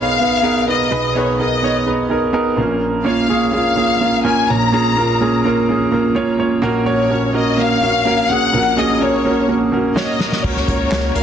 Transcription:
Already playing: B1 B2 B3 D#4 G#4 A#4 B4 C#5
0.00 F5
0.20 B3 D#4 G#4 B4
0.42 B3 D#4 G#4 A#4
0.66 B3 D#4 G#4 B4
0.71 D#5
0.91 B1 B2 B3 D#4 G#4 B4
1.15 B3 D#4 G#4 B4 C#5
1.39 B3 D#4 G#4 A#4 D#5
1.62 B3 D#4 G#4 C#5
1.86 B3 D#4 G#4 B4
2.09 B3 D#4 G#4 A#4
2.33 B3 D#4 G#4 A#4
2.56 A#1 A#2 A#3 C#4 F4 A#4
3.04 A#3 C#4 F4 C#5 F5
3.28 A#3 C#4 F4 G#4
3.52 A#3 C#4 F4 G#4 F5
3.76 A#3 C#4 F4 G#4
4.00 A#3 C#4 F4 A#4
4.24 A#3 C#4 F4 A#4 G#5
4.49 A#1 A#2 A#3 C#4 F4 C#5 A#5
4.72 A#3 C#4 F4 G#4
4.96 A#3 C#4 F4 A#4
5.21 A#3 C#4 F4 G#4
5.45 A#3 C#4 F4 A#4
5.69 A#3 C#4 F4 G#4
5.91 A#3 C#4 F4 A#4
6.15 A#3 C#4 F4 C#5
6.39 A#3 C#4 F4 C#5
6.62 A#1 A#2 A#3 C#4 F#4 A#4
6.85 A#3 C#4 F#4 C#5
6.90 C#5
7.10 A#3 C#4 F#4 A#4
7.33 A#3 C#4 F#4 A#4 D#5
7.57 A#3 C#4 F#4 A#4 F5
7.82 A#3 C#4 F#4 A#4
8.05 A#3 C#4 F#4 A#4
8.30 A#3 C#4 F#4 G#4 F#5
8.53 A#1 A#2 A#3 C#4 F#4 A#4
8.76 A#3 C#4 F#4 G#4 D#5
9.00 A#3 C#4 F#4 A#4 C#5
9.25 A#3 C#4 F#4 A#4
9.48 A#3 C#4 F#4 A#4
9.72 A#3 C#4 F#4 A#4
9.96 A#3 C#4 F#4 C#5 D#5, snare
10.20 A#3 C#4 F#4 A#4, snare
10.32 snare
10.43 C#2 C#3 A#3 C#4 F#4 A#4 C#5, kick, crash
10.56 snare
10.68 C#2 A#3 C#4 F#4 A#4, kick, closed hi-hat
10.91 C#2 A#3 C#4 F#4 C#5, snare, clap, closed hi-hat
11.14 C#2 A#3 C#4 F#4 A#4 F5, closed hi-hat

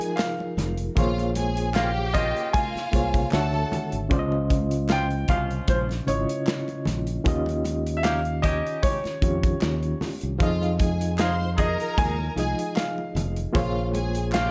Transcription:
Already playing: F3 D#4 F4 G#4 A#4 G#5
0.01 closed hi-hat
0.16 F5, snare, clap, closed hi-hat, muted conga
0.40 muted conga
0.57 F1, snare, closed hi-hat, high conga, low conga
0.77 closed hi-hat
0.96 A#1 A#3 F4 G#4 C5 C#5 F5, kick, closed hi-hat, low conga
1.18 closed hi-hat, muted conga
1.35 G#4 G#5, closed hi-hat, high conga
1.57 closed hi-hat
1.74 A#3 C#4 F4 G4 F5 G5, snare, clap, closed hi-hat, muted conga
1.98 muted conga
2.14 A#3 C#4 F4 D#5, kick, closed hi-hat, low conga
2.37 closed hi-hat
2.53 F4 F5 G#5, kick, closed hi-hat, muted conga, high conga
2.75 muted fingered electric bass stroke, snare, closed hi-hat, muted conga
2.92 C2 A#3 F4 G#4 C5 C#5, kick, closed hi-hat, high conga
3.14 kick, closed hi-hat
3.31 D2 D3 D4 F#4 A4 C#5 E5 F#5 A5, snare, clap, closed hi-hat, muted conga
3.54 muted conga
3.72 closed hi-hat, high conga, low conga
3.92 G#1, closed hi-hat
4.09 C#2 C#3 C#4 F4 C5 D5, kick, closed hi-hat, muted conga, low conga
4.19 D#5
4.32 muted conga
4.50 kick, closed hi-hat, high conga
4.71 closed hi-hat
4.89 F3 C#4 F4 G5, snare, clap, closed hi-hat
5.11 closed hi-hat, muted conga
5.28 C2 F3 C#4 F4 F5, kick, closed hi-hat, low conga
5.51 closed hi-hat
5.68 A#1 C5, kick, closed hi-hat, muted conga, high conga
5.89 snare, closed hi-hat, muted conga
6.06 G#1 C#3 C#4 E4 C#5 D#5, closed hi-hat, high conga
6.14 F4
6.29 closed hi-hat
6.47 snare, clap, closed hi-hat, muted conga
6.68 closed hi-hat, muted conga
6.85 A#1, snare, closed hi-hat, high conga, low conga
7.07 closed hi-hat
7.24 D#2 D#3 C#4 F4 G4 D#5, kick, closed hi-hat, muted conga, low conga
7.46 closed hi-hat, muted conga
7.65 closed hi-hat, high conga
7.87 closed hi-hat
7.97 E5
8.03 C#4 D#4 G4 F5, snare, clap, closed hi-hat, muted conga
8.25 closed hi-hat
8.42 C#4 D#4 G4 D#5, kick, closed hi-hat, low conga
8.66 closed hi-hat
8.83 C#5, kick, closed hi-hat, high conga
9.04 muted fingered electric bass stroke, snare, closed hi-hat, muted conga
9.21 F2 D#3 C#4 F4 G4 C#5, kick, closed hi-hat, high conga
9.43 kick, closed hi-hat
9.61 D#2, snare, clap, closed hi-hat
9.83 closed hi-hat
10.01 snare, open hi-hat, high conga, low conga
10.21 C2, closed hi-hat
10.39 F2 F3 D#4 F4 G#4 F5, kick, closed hi-hat, low conga
10.43 D#5
10.62 closed hi-hat, muted conga
10.79 G#4 G#5, kick, closed hi-hat, high conga
11.01 closed hi-hat
11.18 D#4 F4 G#4 C5 F5 C6, snare, clap, closed hi-hat, muted conga
11.41 muted conga
11.57 D#4 F4 G#4 A#4 D#5 A#5, kick, closed hi-hat, low conga
11.80 closed hi-hat
11.98 D#2 G#5, kick, closed hi-hat, muted conga, high conga
12.19 muted conga
12.36 C2 F3 D#4 F4 G#4 D#5 G#5, closed hi-hat, high conga
12.59 closed hi-hat
12.76 F5, snare, clap, closed hi-hat
12.98 muted conga
13.15 F1, closed hi-hat, high conga, low conga
13.36 closed hi-hat
13.53 A#1 A#3 F4 G#4 C5 C#5 F5, kick, closed hi-hat, muted conga, low conga
13.94 G#4 G#5, closed hi-hat, high conga
14.15 closed hi-hat
14.32 A#3 C#4 F4 G4 F5 G5, snare, clap, closed hi-hat, muted conga

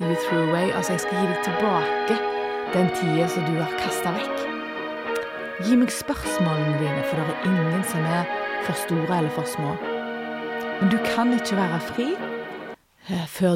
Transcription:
Already playing: B3 D#4 G#4 D#5
0.00 D#4 B4 D#5 B5
0.28 G#1 G#2 B4
0.58 G#1 G#2 C#4 G#4 A#4 A#5
0.88 G#1 G#2 B3 D#4 G#4 G#5
1.18 G#1 G#2 G#4
1.47 G#1 G#2 B4
1.77 G#1 G#2 G#4
2.07 G#1 G#2 D#4
2.66 D#2 D#3 A#3 D#4 F#4 A#4 D#5 F#5
3.26 D#2 D#4
3.55 D#2 A#3 F#4 A#4 F#5
3.85 D#2 A#4
4.15 D#2 E3 C#4 F#4 C#5
4.44 D#2 F#3 D#4 A#4 D#5
4.75 D#2 F#4 B4
5.04 D#2 A#4 C#5
5.34 D#2 F#4
5.64 D#2 D#4
6.23 G#1 G#2 G#3 B3 D#4 G#4 B4 D#5
6.83 G#1 G#2 E3 C#4 D#4 C#5
7.12 G#1 G#2 D#3 B3 G#4 B4 D#5
7.43 G#1 G#2 B4
7.72 G#1 G#2 C#3 A#3 G#4 A#4
8.01 G#1 G#2 B2 G#3 D#4 G#4 C#5
8.32 G#1 G#2 G#4
8.62 G#1 G#2 B4
8.91 G#1 G#2 D#3 B3 G#4 B4
9.21 G#1 G#2 D#4
9.50 B2 G#3 G#4
9.80 D#2 D#3 A#3 D#4 F#4 A#4 D#5 F#5
9.89 D#3
9.96 D#3
10.04 D#3
10.11 D#3
10.19 D#3
10.34 D#3
10.41 D#2 D#3 D#4
10.56 D#3
10.70 D#2 D#3 F#4
10.79 D#3
10.87 D#3
10.94 D#3
11.00 D#2 D#3 A#4
11.17 D#3
11.25 D#3
11.30 D#2 D#3 F#4
11.40 D#3
11.47 D#3
11.54 D#3
11.59 D#2 D#3 D#4
11.69 D#3
11.77 D#3
11.84 D#3
11.89 D#2 D#3 F#4
12.00 D#3
12.07 D#3
12.14 D#3
12.19 D#2 D#3 A#4
12.29 D#3
12.36 D#3
12.44 D#3
12.49 D#2 D#3 F#4
12.59 D#3
12.65 D#3

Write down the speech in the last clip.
you threw away. Altså, jeg skal gi deg tilbake den tida som du har kasta vekk. Gi meg spørsmålene dine, for det er ingen som er for store eller for små. Men du kan ikke være fri før